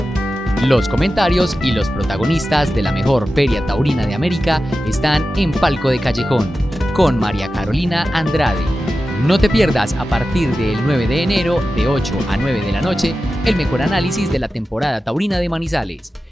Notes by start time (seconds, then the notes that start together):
Already playing: B2 G3 F4 B4
0.15 G2 G4 B4, kick, ride
0.36 ride
0.46 G2, kick
0.57 D4 A4 B4, snare, ride
0.67 G3
0.77 F4 F5, kick, ride
0.88 G2, snare
0.97 D2 D3 A4, kick, ride
1.08 B4, snare
1.19 F4 D5, ride
1.29 kick
1.40 E2 A4, snare, ride
1.50 B4
1.61 D2 G3 F4 E5, snare
1.71 floor tom
1.81 C2 C3 D5, kick, closed hi-hat
2.02 E4 C5, kick, closed hi-hat
2.14 E2
2.22 G4 E5, snare, closed hi-hat
2.33 C3, kick
2.41 G3 B4, closed hi-hat
2.55 E2
2.63 E4 D5, closed hi-hat
2.75 kick
2.83 C3 B4 E5, closed hi-hat
3.05 C2 E4, snare, closed hi-hat
3.26 B1 G4, kick, closed hi-hat
3.47 C2 C3 B4, kick, closed hi-hat
3.67 E4, kick, closed hi-hat
3.78 E2
3.89 E4 A4, snare, closed hi-hat
3.99 C3 G4, kick
4.08 G3 G4, closed hi-hat
4.20 E2
4.30 E4 B4, closed hi-hat
4.41 kick
4.50 C3 A4, closed hi-hat
4.62 B4
4.72 C2 E4 C5, snare, closed hi-hat
4.92 B1 G4 D5, kick, closed hi-hat
5.14 G1 G3 D4 F4 B4 D5, kick, closed hi-hat
5.34 F4 B4, kick, closed hi-hat
5.45 B1
5.55 B4 D5, snare, closed hi-hat
5.66 G2, kick
5.76 D4 B4, closed hi-hat
5.89 B1
5.97 F4 D5, closed hi-hat
6.08 kick
6.18 G2 D3 A4 F5, closed hi-hat
6.29 C5
6.39 G1 F4 D5, snare, closed hi-hat
6.60 F1 B4, kick, closed hi-hat
6.80 G1 G3 B4, kick, closed hi-hat
7.01 F4, kick, closed hi-hat
7.13 B1
7.21 A4 B4, snare, closed hi-hat
7.32 G2, kick
7.43 D4 G4, closed hi-hat
7.55 B1
7.63 F4, closed hi-hat
7.74 kick
7.84 G2 D3 C5, closed hi-hat
8.05 G1 F4 C5, kick
8.26 B1 A4 D5, snare
8.37 B4, floor tom
8.45 C2 C3 G3 C4 D5, kick, closed hi-hat
8.49 E4
8.67 E4 C5, kick, closed hi-hat
8.78 E2, snare
8.87 C3 G3 C4 E4 E5, snare, closed hi-hat
8.98 C3 G4, kick
9.08 G3 C4 E4 B4, closed hi-hat
9.19 E2
9.28 E4 D5, closed hi-hat
9.39 kick
9.50 C3 A4 E5, closed hi-hat
9.61 B4
9.70 C2 C3 G3 C4 E4, snare, closed hi-hat
9.74 E4
9.90 B1 E4, kick, closed hi-hat
9.95 G3 C4
10.03 G4
10.11 C2 C3 G3 C4 E4 B4, kick, closed hi-hat
10.31 E4, kick, closed hi-hat
10.43 E2, snare
10.52 C3 G3 G4 A4, snare, closed hi-hat
10.56 C4 E4
10.63 C3, kick
10.72 G3 C4 E4 G4, closed hi-hat
10.77 G3
10.85 E2
10.93 E4 B4, closed hi-hat
11.05 kick
11.14 C3 B4, closed hi-hat
11.35 C2 C3 G3 C4 E4 C5, snare, closed hi-hat
11.56 B1 G3 C4 E4 G4 D5, kick, closed hi-hat
11.75 G1 G2 D3 F3 G3 B3 D5, kick, closed hi-hat
11.80 F4
11.98 F4 B4, kick, closed hi-hat
12.09 B1
12.19 G2 D3 F3 B3 F4 B4 D5, snare, closed hi-hat
12.30 G2, kick
12.38 D4 F4 B4, closed hi-hat
12.43 F3 B3
12.49 B1
12.62 F4 D5, closed hi-hat
12.72 kick
12.81 G2 D3 F5, closed hi-hat
13.01 G1 D3 F3 A3 D5, snare, closed hi-hat
13.05 B3 F4
13.23 F1 F3 B3 F4, kick, closed hi-hat
13.44 C2 C3 G3 C4 E4 B4, kick, closed hi-hat
13.65 E4, kick, closed hi-hat
13.76 E2
13.86 C3 G3 C4 E4 A4, snare, closed hi-hat
13.90 G4
13.96 C3, kick
14.06 G3 C4 E4 G4, closed hi-hat
14.18 E2
14.28 E4, closed hi-hat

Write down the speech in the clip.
Los comentarios y los protagonistas de la mejor feria taurina de América están en Palco de Callejón, con María Carolina Andrade. No te pierdas a partir del 9 de enero, de 8 a 9 de la noche, el mejor análisis de la temporada taurina de Manizales.